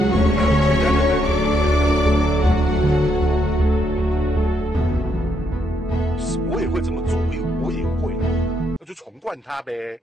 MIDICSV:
0, 0, Header, 1, 13, 480
1, 0, Start_track
1, 0, Tempo, 769231
1, 85, Time_signature, 6, 3, 24, 8
1, 5469, End_track
2, 0, Start_track
2, 0, Title_t, "Violin section"
2, 0, Program_c, 0, 48
2, 0, Note_on_c, 0, 78, 110
2, 70, Note_off_c, 0, 78, 0
2, 77, Note_on_c, 0, 85, 104
2, 787, Note_off_c, 0, 85, 0
2, 796, Note_on_c, 0, 86, 96
2, 1510, Note_on_c, 0, 78, 81
2, 1521, Note_off_c, 0, 86, 0
2, 2223, Note_off_c, 0, 78, 0
2, 2958, Note_on_c, 0, 76, 42
2, 3185, Note_off_c, 0, 76, 0
2, 3200, Note_on_c, 0, 69, 27
2, 3250, Note_off_c, 0, 69, 0
2, 3443, Note_on_c, 0, 71, 31
2, 3493, Note_off_c, 0, 71, 0
2, 3683, Note_on_c, 0, 76, 41
2, 3907, Note_off_c, 0, 76, 0
2, 4408, Note_on_c, 0, 76, 40
2, 4630, Note_off_c, 0, 76, 0
2, 4649, Note_on_c, 0, 69, 30
2, 4699, Note_off_c, 0, 69, 0
2, 4889, Note_on_c, 0, 71, 36
2, 4939, Note_off_c, 0, 71, 0
2, 5129, Note_on_c, 0, 76, 55
2, 5350, Note_off_c, 0, 76, 0
2, 5469, End_track
3, 0, Start_track
3, 0, Title_t, "Violin section"
3, 0, Program_c, 1, 48
3, 0, Note_on_c, 1, 66, 95
3, 67, Note_off_c, 1, 66, 0
3, 88, Note_on_c, 1, 73, 108
3, 804, Note_on_c, 1, 74, 88
3, 807, Note_off_c, 1, 73, 0
3, 1525, Note_off_c, 1, 74, 0
3, 1526, Note_on_c, 1, 66, 78
3, 2232, Note_off_c, 1, 66, 0
3, 2960, Note_on_c, 1, 69, 36
3, 3186, Note_off_c, 1, 69, 0
3, 3201, Note_on_c, 1, 59, 31
3, 3250, Note_off_c, 1, 59, 0
3, 3437, Note_on_c, 1, 64, 28
3, 3487, Note_off_c, 1, 64, 0
3, 3685, Note_on_c, 1, 69, 44
3, 3908, Note_off_c, 1, 69, 0
3, 4409, Note_on_c, 1, 69, 48
3, 4631, Note_off_c, 1, 69, 0
3, 4644, Note_on_c, 1, 59, 35
3, 4694, Note_off_c, 1, 59, 0
3, 4889, Note_on_c, 1, 64, 35
3, 4939, Note_off_c, 1, 64, 0
3, 5122, Note_on_c, 1, 69, 53
3, 5347, Note_off_c, 1, 69, 0
3, 5469, End_track
4, 0, Start_track
4, 0, Title_t, "Ambient pad"
4, 0, Program_c, 2, 92
4, 0, Note_on_c, 2, 61, 77
4, 0, Note_on_c, 2, 66, 73
4, 0, Note_on_c, 2, 68, 79
4, 63, Note_off_c, 2, 66, 0
4, 83, Note_on_c, 2, 69, 84
4, 87, Note_off_c, 2, 61, 0
4, 87, Note_off_c, 2, 68, 0
4, 88, Note_on_c, 2, 54, 80
4, 89, Note_on_c, 2, 57, 78
4, 89, Note_on_c, 2, 66, 77
4, 2942, Note_off_c, 2, 54, 0
4, 2942, Note_off_c, 2, 66, 0
4, 2961, Note_off_c, 2, 57, 0
4, 2961, Note_off_c, 2, 69, 0
4, 2966, Note_on_c, 2, 64, 49
4, 2968, Note_on_c, 2, 57, 54
4, 2968, Note_on_c, 2, 69, 51
4, 2969, Note_on_c, 2, 59, 50
4, 5469, Note_off_c, 2, 57, 0
4, 5469, Note_off_c, 2, 59, 0
4, 5469, Note_off_c, 2, 64, 0
4, 5469, Note_off_c, 2, 69, 0
4, 5469, End_track
5, 0, Start_track
5, 0, Title_t, "French horn section"
5, 0, Program_c, 3, 60
5, 572, Note_on_c, 3, 66, 71
5, 576, Note_on_c, 3, 57, 72
5, 654, Note_off_c, 3, 66, 0
5, 656, Note_off_c, 3, 57, 0
5, 1291, Note_on_c, 3, 66, 64
5, 1295, Note_on_c, 3, 57, 64
5, 1373, Note_off_c, 3, 66, 0
5, 1376, Note_off_c, 3, 57, 0
5, 2001, Note_on_c, 3, 57, 68
5, 2004, Note_on_c, 3, 66, 69
5, 2086, Note_off_c, 3, 57, 0
5, 2088, Note_off_c, 3, 66, 0
5, 2721, Note_on_c, 3, 66, 60
5, 2723, Note_on_c, 3, 57, 67
5, 2806, Note_off_c, 3, 66, 0
5, 2807, Note_off_c, 3, 57, 0
5, 5469, End_track
6, 0, Start_track
6, 0, Title_t, "Viola section"
6, 0, Program_c, 4, 48
6, 0, Note_on_c, 4, 56, 72
6, 0, Note_on_c, 4, 68, 67
6, 86, Note_off_c, 4, 56, 0
6, 87, Note_off_c, 4, 68, 0
6, 87, Note_on_c, 4, 66, 67
6, 89, Note_on_c, 4, 57, 74
6, 309, Note_off_c, 4, 66, 0
6, 310, Note_off_c, 4, 57, 0
6, 320, Note_on_c, 4, 69, 63
6, 323, Note_on_c, 4, 54, 65
6, 562, Note_on_c, 4, 57, 64
6, 563, Note_off_c, 4, 69, 0
6, 563, Note_on_c, 4, 66, 64
6, 564, Note_off_c, 4, 54, 0
6, 804, Note_off_c, 4, 57, 0
6, 804, Note_off_c, 4, 66, 0
6, 804, Note_on_c, 4, 69, 66
6, 807, Note_on_c, 4, 54, 63
6, 1040, Note_on_c, 4, 57, 61
6, 1040, Note_on_c, 4, 66, 59
6, 1045, Note_off_c, 4, 69, 0
6, 1046, Note_off_c, 4, 54, 0
6, 1266, Note_off_c, 4, 57, 0
6, 1266, Note_off_c, 4, 66, 0
6, 1280, Note_on_c, 4, 54, 61
6, 1280, Note_on_c, 4, 69, 54
6, 1517, Note_on_c, 4, 57, 59
6, 1518, Note_on_c, 4, 66, 60
6, 1523, Note_off_c, 4, 54, 0
6, 1523, Note_off_c, 4, 69, 0
6, 1758, Note_on_c, 4, 69, 53
6, 1759, Note_on_c, 4, 54, 57
6, 1761, Note_off_c, 4, 57, 0
6, 1761, Note_off_c, 4, 66, 0
6, 2002, Note_off_c, 4, 54, 0
6, 2002, Note_off_c, 4, 69, 0
6, 2004, Note_on_c, 4, 57, 59
6, 2005, Note_on_c, 4, 66, 59
6, 2228, Note_off_c, 4, 57, 0
6, 2228, Note_off_c, 4, 66, 0
6, 2243, Note_on_c, 4, 54, 58
6, 2247, Note_on_c, 4, 69, 58
6, 2482, Note_on_c, 4, 57, 60
6, 2484, Note_off_c, 4, 54, 0
6, 2486, Note_off_c, 4, 69, 0
6, 2486, Note_on_c, 4, 66, 60
6, 2724, Note_off_c, 4, 57, 0
6, 2726, Note_off_c, 4, 66, 0
6, 2726, Note_on_c, 4, 69, 58
6, 2727, Note_on_c, 4, 54, 57
6, 2960, Note_on_c, 4, 59, 34
6, 2966, Note_off_c, 4, 54, 0
6, 2966, Note_off_c, 4, 69, 0
6, 3186, Note_off_c, 4, 59, 0
6, 3203, Note_on_c, 4, 59, 30
6, 3253, Note_off_c, 4, 59, 0
6, 3440, Note_on_c, 4, 59, 33
6, 3490, Note_off_c, 4, 59, 0
6, 3682, Note_on_c, 4, 59, 43
6, 3907, Note_off_c, 4, 59, 0
6, 4403, Note_on_c, 4, 59, 46
6, 4627, Note_off_c, 4, 59, 0
6, 4645, Note_on_c, 4, 59, 36
6, 4695, Note_off_c, 4, 59, 0
6, 4888, Note_on_c, 4, 59, 41
6, 4938, Note_off_c, 4, 59, 0
6, 5129, Note_on_c, 4, 59, 47
6, 5351, Note_off_c, 4, 59, 0
6, 5469, End_track
7, 0, Start_track
7, 0, Title_t, "Analog synth bass"
7, 0, Program_c, 5, 38
7, 81, Note_on_c, 5, 38, 108
7, 226, Note_off_c, 5, 38, 0
7, 320, Note_on_c, 5, 50, 75
7, 466, Note_off_c, 5, 50, 0
7, 563, Note_on_c, 5, 38, 71
7, 708, Note_off_c, 5, 38, 0
7, 801, Note_on_c, 5, 38, 102
7, 947, Note_off_c, 5, 38, 0
7, 1044, Note_on_c, 5, 38, 68
7, 1189, Note_off_c, 5, 38, 0
7, 1282, Note_on_c, 5, 38, 76
7, 1427, Note_off_c, 5, 38, 0
7, 1521, Note_on_c, 5, 38, 96
7, 1666, Note_off_c, 5, 38, 0
7, 1767, Note_on_c, 5, 50, 77
7, 1910, Note_off_c, 5, 50, 0
7, 2006, Note_on_c, 5, 38, 75
7, 2150, Note_off_c, 5, 38, 0
7, 2243, Note_on_c, 5, 38, 103
7, 2387, Note_off_c, 5, 38, 0
7, 2486, Note_on_c, 5, 38, 63
7, 2630, Note_off_c, 5, 38, 0
7, 2722, Note_on_c, 5, 38, 77
7, 2867, Note_off_c, 5, 38, 0
7, 2961, Note_on_c, 5, 40, 67
7, 3106, Note_off_c, 5, 40, 0
7, 3204, Note_on_c, 5, 52, 49
7, 3348, Note_off_c, 5, 52, 0
7, 3442, Note_on_c, 5, 40, 46
7, 3587, Note_off_c, 5, 40, 0
7, 3684, Note_on_c, 5, 40, 69
7, 3828, Note_off_c, 5, 40, 0
7, 3921, Note_on_c, 5, 52, 44
7, 4067, Note_off_c, 5, 52, 0
7, 4163, Note_on_c, 5, 40, 50
7, 4307, Note_off_c, 5, 40, 0
7, 4407, Note_on_c, 5, 40, 73
7, 4551, Note_off_c, 5, 40, 0
7, 4643, Note_on_c, 5, 52, 51
7, 4788, Note_off_c, 5, 52, 0
7, 4886, Note_on_c, 5, 40, 52
7, 5030, Note_off_c, 5, 40, 0
7, 5122, Note_on_c, 5, 40, 72
7, 5267, Note_off_c, 5, 40, 0
7, 5364, Note_on_c, 5, 52, 51
7, 5469, Note_off_c, 5, 52, 0
7, 5469, End_track
8, 0, Start_track
8, 0, Title_t, "Cello section"
8, 0, Program_c, 6, 48
8, 0, Note_on_c, 6, 54, 93
8, 71, Note_off_c, 6, 54, 0
8, 85, Note_on_c, 6, 61, 107
8, 801, Note_on_c, 6, 62, 85
8, 805, Note_off_c, 6, 61, 0
8, 1518, Note_on_c, 6, 54, 66
8, 1523, Note_off_c, 6, 62, 0
8, 2242, Note_off_c, 6, 54, 0
8, 2960, Note_on_c, 6, 40, 41
8, 3009, Note_off_c, 6, 40, 0
8, 3199, Note_on_c, 6, 40, 27
8, 3249, Note_off_c, 6, 40, 0
8, 3440, Note_on_c, 6, 40, 31
8, 3490, Note_off_c, 6, 40, 0
8, 3679, Note_on_c, 6, 40, 41
8, 3729, Note_off_c, 6, 40, 0
8, 4401, Note_on_c, 6, 40, 44
8, 4451, Note_off_c, 6, 40, 0
8, 4640, Note_on_c, 6, 40, 35
8, 4690, Note_off_c, 6, 40, 0
8, 4879, Note_on_c, 6, 40, 38
8, 4929, Note_off_c, 6, 40, 0
8, 5119, Note_on_c, 6, 40, 53
8, 5169, Note_off_c, 6, 40, 0
8, 5469, End_track
9, 0, Start_track
9, 0, Title_t, "Tuba"
9, 0, Program_c, 7, 58
9, 88, Note_on_c, 7, 38, 87
9, 722, Note_off_c, 7, 38, 0
9, 809, Note_on_c, 7, 38, 77
9, 1443, Note_off_c, 7, 38, 0
9, 1524, Note_on_c, 7, 38, 75
9, 2160, Note_off_c, 7, 38, 0
9, 2248, Note_on_c, 7, 38, 67
9, 2882, Note_off_c, 7, 38, 0
9, 5469, End_track
10, 0, Start_track
10, 0, Title_t, "Double bass section"
10, 0, Program_c, 8, 48
10, 86, Note_on_c, 8, 38, 93
10, 721, Note_off_c, 8, 38, 0
10, 806, Note_on_c, 8, 38, 88
10, 1441, Note_off_c, 8, 38, 0
10, 1524, Note_on_c, 8, 38, 77
10, 2160, Note_off_c, 8, 38, 0
10, 2242, Note_on_c, 8, 38, 75
10, 2879, Note_off_c, 8, 38, 0
10, 2961, Note_on_c, 8, 28, 44
10, 3011, Note_off_c, 8, 28, 0
10, 3203, Note_on_c, 8, 28, 29
10, 3253, Note_off_c, 8, 28, 0
10, 3440, Note_on_c, 8, 28, 28
10, 3490, Note_off_c, 8, 28, 0
10, 3684, Note_on_c, 8, 28, 45
10, 3734, Note_off_c, 8, 28, 0
10, 4405, Note_on_c, 8, 28, 45
10, 4454, Note_off_c, 8, 28, 0
10, 4644, Note_on_c, 8, 28, 37
10, 4694, Note_off_c, 8, 28, 0
10, 4884, Note_on_c, 8, 28, 36
10, 4934, Note_off_c, 8, 28, 0
10, 5126, Note_on_c, 8, 28, 57
10, 5176, Note_off_c, 8, 28, 0
10, 5469, End_track
11, 0, Start_track
11, 0, Title_t, "Sub bass"
11, 0, Program_c, 10, 38
11, 0, Note_on_c, 10, 37, 78
11, 86, Note_on_c, 10, 26, 75
11, 95, Note_off_c, 10, 37, 0
11, 2957, Note_off_c, 10, 26, 0
11, 2961, Note_on_c, 10, 28, 52
11, 5469, Note_off_c, 10, 28, 0
11, 5469, End_track
12, 0, Start_track
12, 0, Title_t, "Impact"
12, 0, Program_c, 11, 103
12, 2962, Note_on_c, 11, 60, 44
12, 4404, Note_off_c, 11, 60, 0
12, 5469, End_track
13, 0, Start_track
13, 0, Title_t, "Taiko and cinematic ensemble drums"
13, 86, Note_on_c, 9, 41, 102
13, 148, Note_off_c, 9, 41, 0
13, 1525, Note_on_c, 9, 41, 95
13, 1587, Note_off_c, 9, 41, 0
13, 2963, Note_on_c, 9, 41, 46
13, 3025, Note_off_c, 9, 41, 0
13, 5469, End_track
0, 0, End_of_file